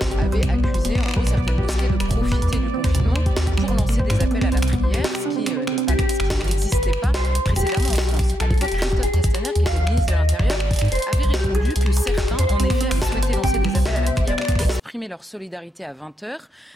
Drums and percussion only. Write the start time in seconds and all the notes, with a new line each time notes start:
0.01 kick, snare, closed hi-hat
0.11 closed hi-hat
0.22 kick
0.32 closed hi-hat
0.43 finger snap, kick, closed hi-hat
0.64 kick
0.74 closed hi-hat
0.85 closed hi-hat
0.95 finger snap, kick
0.98 finger snap
1.01 finger snap
1.03 finger snap
1.06 finger snap
1.08 finger snap
1.11 finger snap
1.14 finger snap, kick
1.27 finger snap, closed hi-hat
1.37 kick
1.48 finger snap
1.58 kick
1.69 snare, closed hi-hat
1.79 finger snap, closed hi-hat
1.90 kick
2.00 finger snap, closed hi-hat
2.11 kick, closed hi-hat
2.32 finger snap, kick
2.42 closed hi-hat
2.53 finger snap, kick, closed hi-hat
2.84 finger snap, kick, closed hi-hat
2.95 closed hi-hat
3.00 kick
3.16 finger snap
3.26 kick, closed hi-hat
3.37 finger snap, snare, closed hi-hat
3.47 kick, closed hi-hat
3.58 finger snap
3.68 closed hi-hat
3.78 kick, closed hi-hat
3.89 finger snap
3.99 kick
4.10 finger snap, closed hi-hat
4.20 kick, closed hi-hat
4.31 closed hi-hat
4.41 finger snap, kick
4.52 closed hi-hat
4.57 closed hi-hat
4.62 finger snap, closed hi-hat
4.68 closed hi-hat
4.73 kick, closed hi-hat
4.94 finger snap, kick, closed hi-hat
4.99 kick
5.04 snare, closed hi-hat
5.15 finger snap, closed hi-hat
5.46 finger snap, closed hi-hat
5.67 finger snap
5.78 closed hi-hat
5.88 closed hi-hat
5.99 finger snap, kick, closed hi-hat
6.09 closed hi-hat
6.20 finger snap, closed hi-hat
6.30 kick, snare, closed hi-hat
6.41 finger snap, closed hi-hat
6.44 closed hi-hat
6.48 closed hi-hat
6.51 closed hi-hat
6.62 closed hi-hat
6.72 finger snap, kick, closed hi-hat
6.83 closed hi-hat
6.93 finger snap
7.04 kick, closed hi-hat
7.14 finger snap, snare, closed hi-hat
7.25 closed hi-hat
7.35 closed hi-hat
7.46 finger snap, kick, closed hi-hat
7.49 kick
7.53 kick
7.56 kick, closed hi-hat
7.60 kick
7.63 finger snap, kick, closed hi-hat
7.69 finger snap
7.72 finger snap
7.75 finger snap, kick, closed hi-hat
7.80 closed hi-hat
7.82 closed hi-hat
7.85 finger snap, closed hi-hat
7.88 closed hi-hat
7.90 closed hi-hat
7.93 finger snap, closed hi-hat
7.96 snare, closed hi-hat
8.02 finger snap
8.09 closed hi-hat
8.11 closed hi-hat
8.14 closed hi-hat
8.16 finger snap, kick, closed hi-hat
8.19 closed hi-hat
8.30 closed hi-hat
8.40 finger snap, closed hi-hat
8.51 kick, closed hi-hat
8.54 closed hi-hat
8.58 finger snap, closed hi-hat
8.61 closed hi-hat
8.65 closed hi-hat
8.68 closed hi-hat
8.72 closed hi-hat
8.82 snare, closed hi-hat
8.92 kick, closed hi-hat
9.03 closed hi-hat
9.14 closed hi-hat
9.24 kick, closed hi-hat
9.34 finger snap, closed hi-hat
9.45 closed hi-hat
9.55 closed hi-hat
9.66 finger snap, kick, snare, closed hi-hat
9.76 closed hi-hat
9.87 finger snap
9.97 kick, closed hi-hat
10.08 finger snap, closed hi-hat
10.29 closed hi-hat
10.39 finger snap, kick
10.50 snare, closed hi-hat
10.60 finger snap
10.71 kick, closed hi-hat
10.73 closed hi-hat
10.76 closed hi-hat
10.79 finger snap, closed hi-hat
10.81 closed hi-hat
10.85 closed hi-hat
10.88 closed hi-hat
10.92 closed hi-hat
10.95 closed hi-hat
10.99 closed hi-hat
11.02 closed hi-hat
11.13 finger snap, kick, closed hi-hat
11.23 closed hi-hat
11.34 finger snap, snare, closed hi-hat
11.44 kick, closed hi-hat
11.55 closed hi-hat
11.65 closed hi-hat
11.70 closed hi-hat
11.76 closed hi-hat
11.81 closed hi-hat
11.86 finger snap
11.97 closed hi-hat
12.07 finger snap, closed hi-hat
12.18 kick, snare, closed hi-hat
12.28 finger snap, closed hi-hat
12.39 closed hi-hat
12.49 closed hi-hat
12.60 closed hi-hat
12.70 finger snap, kick, closed hi-hat
12.81 closed hi-hat
12.91 finger snap, open hi-hat
13.02 kick, snare, closed hi-hat
13.12 finger snap, closed hi-hat
13.23 closed hi-hat
13.33 closed hi-hat
13.44 finger snap, kick, closed hi-hat
13.54 closed hi-hat
13.65 finger snap
13.75 kick, closed hi-hat, open hi-hat
13.86 finger snap, snare, closed hi-hat
13.96 closed hi-hat
14.07 closed hi-hat
14.17 finger snap, kick, closed hi-hat
14.27 closed hi-hat
14.38 finger snap
14.41 finger snap
14.45 finger snap, kick
14.48 finger snap, closed hi-hat
14.52 finger snap, kick
14.55 finger snap
14.59 finger snap, kick, open hi-hat
14.69 snare